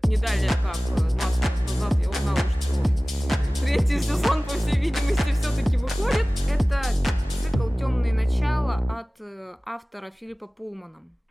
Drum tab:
HH |--o---o---o---o-|--o---o---o---o-|--o---o---o---o-|--o---o---o---o-|
SH |xxxxx-xxxxxxxxxx|xxxxx-xxxxxxxxxx|xxxxx-xxxxxxxxxx|xxxxx-xxxxxxxxxx|
CP |----x-----x-x---|--x-x-------x---|----x-----x-x---|--x-x-------x---|
FT |----------------|----------------|----------------|----------------|
BD |o---o---o---o---|o---o---o---o---|o---o---o---o---|o---o---o---o---|

HH |----------------|----------------|
SH |----------------|----------------|
CP |----------------|----------------|
FT |o---------------|----------------|
BD |o---------------|----------------|